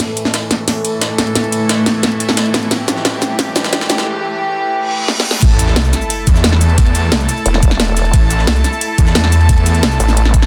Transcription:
0.00 A2 E3 A3 A4, riser
0.17 closed hi-hat, ride
0.25 snare
0.34 snare, closed hi-hat, ride
0.49 E4 E5, snare, closed hi-hat, ride
0.68 snare, closed hi-hat, open hi-hat
0.85 closed hi-hat, ride
0.99 A5, snare, closed hi-hat, ride
1.18 snare, closed hi-hat, ride
1.27 ride
1.35 snare, closed hi-hat, ride
1.44 ride
1.52 closed hi-hat, ride
1.69 snare, closed hi-hat, ride
1.86 snare, closed hi-hat, ride
2.03 snare, closed hi-hat, ride
2.12 ride
2.20 closed hi-hat, ride
2.29 snare
2.37 snare, closed hi-hat, ride
2.46 ride
2.54 snare, closed hi-hat, ride
2.63 ride
2.71 G4, snare, closed hi-hat, ride
2.88 snare, closed hi-hat, ride, cabasa
2.97 snare
3.05 snare, closed hi-hat, ride
3.22 snare, closed hi-hat, ride, cabasa
3.39 snare, closed hi-hat, open hi-hat
3.56 snare, closed hi-hat, ride, cabasa
3.64 snare, ride, cabasa
3.73 snare, closed hi-hat, ride
3.81 snare, ride
3.90 snare, closed hi-hat, ride, cabasa
3.98 snare, ride
4.74 reverse cymbal
5.08 snare
5.20 snare
5.31 snare
5.42 A1 A3 E4 A4 A5, kick, closed hi-hat, crash, ride, sub drop
5.59 A1, closed hi-hat, ride, cabasa
5.68 snare
5.76 C2, snare, closed hi-hat, ride
5.85 cabasa
5.93 snare, closed hi-hat, ride, cabasa
6.02 cabasa
6.10 closed hi-hat, open hi-hat
6.27 E2, kick, closed hi-hat, ride, cabasa
6.36 snare, cabasa
6.44 snare, closed hi-hat, ride
6.52 snare
6.61 closed hi-hat, ride, cabasa
6.69 ride
6.78 kick, closed hi-hat, ride
6.86 ride
6.95 closed hi-hat, ride, cabasa
7.12 C2, snare, closed hi-hat, ride
7.20 cabasa
7.29 closed hi-hat, ride, cabasa
7.37 cabasa
7.46 E1, closed hi-hat, ride
7.54 snare, ride
7.63 kick, closed hi-hat, ride, cabasa
7.71 snare, cabasa
7.80 snare, closed hi-hat, ride
7.88 ride
7.97 snare, closed hi-hat, ride, cabasa
8.05 ride
8.13 A1, kick, closed hi-hat, ride
8.30 A1, closed hi-hat, ride, cabasa
8.39 snare
8.47 C2, snare, closed hi-hat, ride
8.56 cabasa
8.64 snare, closed hi-hat, ride, cabasa
8.73 cabasa
8.81 closed hi-hat, open hi-hat
8.98 E2, kick, closed hi-hat, ride, cabasa
9.07 snare, cabasa
9.15 snare, closed hi-hat, ride
9.24 snare
9.32 closed hi-hat, ride, cabasa
9.41 ride
9.49 kick, closed hi-hat, ride
9.58 ride
9.66 closed hi-hat, ride, cabasa
9.75 closed hi-hat
9.83 C2, snare, closed hi-hat, ride
9.92 cabasa
10.00 A1, closed hi-hat, ride, cabasa
10.08 snare, cabasa
10.17 closed hi-hat, ride
10.25 snare, ride
10.34 kick, closed hi-hat, ride, cabasa
10.42 snare, cabasa

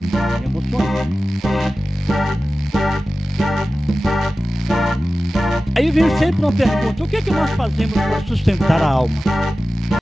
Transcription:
0.13 A#1 D4 F4 A#4, high conga, short guiro
0.29 short guiro
0.46 C2, long guiro
0.78 D#4 G4 C5, high conga, short guiro
0.95 short guiro
1.11 G2, long guiro
1.44 C2 D#4 G4 C5, high conga, short guiro
1.60 short guiro
1.77 G1, long guiro
2.09 D4 G4 A#4, high conga, short guiro
2.26 short guiro
2.41 D2, long guiro
2.74 G1 D4 G4 A#4, high conga, short guiro
2.91 short guiro
3.06 G1, long guiro
3.39 D4 G4 A#4, high conga, short guiro
3.56 short guiro
3.72 D2, long guiro
3.89 high conga
4.04 G1 D4 G4 A#4, high conga, short guiro
4.21 short guiro
4.37 A#1, long guiro
4.69 D4 F4 A#4, high conga, short guiro
4.86 short guiro
5.02 F2, long guiro
5.34 A#1 D4 F4 A#4, high conga, short guiro
5.51 short guiro
5.67 C2, long guiro
5.99 D#4 G4 C5, high conga, short guiro
6.16 short guiro
6.32 G2, long guiro
6.49 high conga
6.65 C2 D#4 G4 D#5, high conga, short guiro
6.81 short guiro
6.97 G1, long guiro
7.30 D4 G4 A#4, high conga, short guiro
7.46 short guiro
7.62 D2, long guiro
7.79 high conga
7.95 G1 D4 G4 A4, high conga, short guiro
8.12 short guiro
8.27 G1, long guiro
8.60 D4 G4 A#4, high conga, short guiro
8.77 short guiro
8.93 D2, long guiro
9.25 G1 D4 G4 A#4, high conga, short guiro
9.42 short guiro
9.58 A#1, long guiro
9.91 D4 F4 A#4, high conga, short guiro

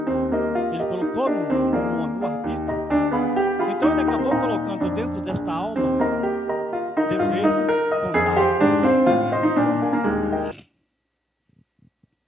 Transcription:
0.07 D#2 C4
0.32 A#3 G4 A#4 D#5
0.55 F4
0.80 G4 A#4 D#5
1.01 D#4
1.26 D4 G4 A#4 D#5
1.50 D#2 C4
1.73 A#3 G#4 D5 F5
2.21 G#4 D5 F5
2.44 D#2
2.68 G4 D#5 A#5
2.90 D2 D4
3.11 B3 G#4 F5 B5
3.36 G4
3.59 F4 G#4 F5 B5
3.83 D#2 D#4
4.07 A#4 G5 A#5
4.19 C4
4.31 A#2 D#4 F5 A#5
4.80 F2 D4
5.29 A#1
5.76 D#2 C4
6.00 A#3 A#4 D#5 A#5
6.23 G4
6.48 A#4 D#5 A#5
6.73 F4
6.97 D#4 A#4 D#5 A#5
7.19 G2 F4
7.44 D#4 A#4 D#5 D#6
7.69 A#4
7.91 A#4 D#5 D#6
8.14 F2 G#4
8.36 G4 C5 F5 C6
8.60 G#2 D4
8.83 C4 C5 F5 C6
9.06 A2 F4
9.32 C5 D#5 C6
9.43 D#4
9.56 A#2 D4
9.82 A#4 F5 G#5
9.93 A#3
10.04 D#2 G#3
10.32 A#4 D#5 G5

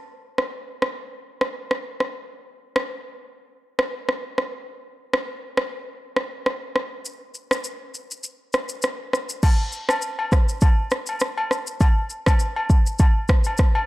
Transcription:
0.38 cross-stick
0.82 cross-stick
1.41 cross-stick
1.71 cross-stick
2.00 cross-stick
2.76 cross-stick
3.79 cross-stick
4.09 cross-stick
4.38 cross-stick
5.13 cross-stick
5.57 cross-stick
6.16 cross-stick
6.46 cross-stick
6.76 cross-stick
7.05 shaker
7.35 shaker
7.51 cross-stick, shaker
7.64 shaker
7.95 shaker
8.11 shaker
8.24 shaker
8.53 cross-stick, shaker
8.69 shaker
8.82 cross-stick, shaker
9.13 cross-stick, shaker
9.29 shaker
9.43 kick, crash, high agogo, shaker
9.72 shaker
9.89 cross-stick, high agogo, shaker
10.02 shaker
10.19 high agogo
10.32 kick, cross-stick, shaker
10.49 shaker
10.61 kick, high agogo, shaker
10.91 cross-stick, shaker
11.07 high agogo, shaker
11.20 cross-stick, shaker
11.38 high agogo
11.51 cross-stick, shaker
11.67 shaker
11.81 kick, high agogo, shaker
12.10 shaker
12.26 kick, cross-stick, high agogo, shaker
12.40 shaker
12.56 high agogo
12.70 kick, shaker
12.87 shaker
12.99 kick, high agogo, shaker
13.28 kick, cross-stick, shaker
13.44 high agogo, shaker
13.58 kick, cross-stick, shaker
13.75 high agogo

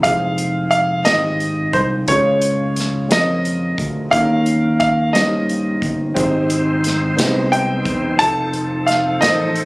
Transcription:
0.02 F1 G#3 C4 D#4 F4 G#4 F5, kick, closed hi-hat
0.38 closed hi-hat
0.71 F5, closed hi-hat
1.04 G#1 G#3 C4 D#4 F4 G4 D#5, snare, closed hi-hat
1.40 closed hi-hat
1.73 C2 C5, kick, closed hi-hat
2.07 C#2 C#3 G#3 C#4 F4 G#4 C#5, kick, closed hi-hat
2.42 closed hi-hat
2.76 snare, closed hi-hat
3.08 F2 G#3 C4 C#4 F4 A#4 D#5, snare, closed hi-hat
3.45 closed hi-hat
3.78 D2, kick, closed hi-hat
4.11 D#2 D#3 A#3 C#4 D#4 G4 A4 F5, kick, closed hi-hat
4.21 A#4
4.46 closed hi-hat
4.80 F5, kick, closed hi-hat
5.13 G2 A#3 C#4 D#4 G4 C5 D#5, snare, closed hi-hat
5.49 closed hi-hat
5.82 G1, kick, closed hi-hat
6.14 G#1 G#2 G#3 C4 D#4 G4 G#4 C5, kick, closed hi-hat
6.50 closed hi-hat
6.84 snare, closed hi-hat
7.17 C2 B3 D#4 G4 G#4 D#5, snare, closed hi-hat
7.23 C4
7.52 G5, closed hi-hat
7.85 E1, kick, closed hi-hat
8.18 F1 F3 C4 D#4 F4 A4 C5 A5, kick, closed hi-hat
8.53 closed hi-hat
8.86 F5, snare, closed hi-hat
9.20 A1 C4 D#4 F4 A4 A#4 D#5, snare, closed hi-hat
9.30 C5
9.56 closed hi-hat

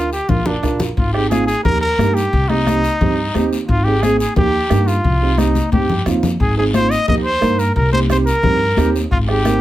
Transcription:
Already playing: D2 F4
0.12 G4, short guiro
0.29 A#1 D4 F4 A#4, bombo low, low conga, long guiro
0.45 D4 F4 A#4, low conga
0.62 A#1 D4 F4 A#4, bombo low, bombo rim, short guiro
0.80 low conga, short guiro
0.97 G#1 F4, bombo low, long guiro
1.13 C4 D#4 G4 G#4, bombo rim
1.29 C4 D#4 F4 G#4, bombo rim, high conga, short guiro
1.46 G#4, short guiro
1.64 D#2 A#3 D#4 G4 A#4, bombo low, low conga, long guiro
1.81 A#4
1.98 G2 A#3 D#4 G4, bombo rim, high conga, short guiro
2.15 G4, short guiro
2.33 C2, bombo low, long guiro
2.49 C4 D#4 G4, bombo rim, high conga
2.67 C4 D#4 G4, bombo rim, high conga, short guiro
2.84 short guiro
3.01 G2 C4 D#4 G4, bombo low, low conga, long guiro
3.34 D#2 C4 D#4 G4, bombo rim, high conga, short guiro
3.53 short guiro
3.67 G#1 F4, bombo low, long guiro
3.84 C4 D#4 G4 G#4
4.02 C4 D#4 G#4, bombo rim, high conga, short guiro
4.19 G#4, short guiro
4.36 D#2 A#3 D#4 G4, bombo low, low conga, long guiro
4.70 G2 A#3 D#4 G4, bombo rim, high conga, short guiro
4.87 F4, short guiro
5.04 C2, bombo low, low conga, long guiro
5.22 C4 D#4 G4
5.38 C4 D#4 G4, bombo rim, high conga, short guiro
5.55 high conga, short guiro
5.72 G2 C4 D#4 G4, bombo low, high conga, long guiro
5.90 low conga
6.06 D#2 C4 D#4 F4, bombo rim, low conga, short guiro
6.23 low conga, short guiro
6.40 G#1 G#4, bombo low, long guiro
6.57 C4 D#4 G#4
6.74 C4 D#4 F4 C5, bombo rim, high conga, short guiro
6.91 D#5, short guiro
7.08 D#2 A#3 D#4 G4 D#5, bombo low, low conga, long guiro
7.25 C5
7.41 G2 A#3 D#4 A#4, bombo rim, high conga, short guiro
7.59 A#4, short guiro
7.75 C2 A#4, bombo low, long guiro
7.93 C4 D#4 G4 C5, high conga
8.09 C4 D#4 G4 C5, bombo rim, high conga, short guiro
8.26 A#4, short guiro
8.43 G2 C4 D#4 G4, bombo low, low conga, long guiro
8.77 D#2 C4 D#4 G4, bombo rim, high conga, short guiro
8.96 short guiro
9.11 G#1 F4, bombo low, long guiro
9.28 C4 D#4 G4 G#4, bombo rim
9.44 C4 D#4 A#4, bombo rim, high conga, short guiro

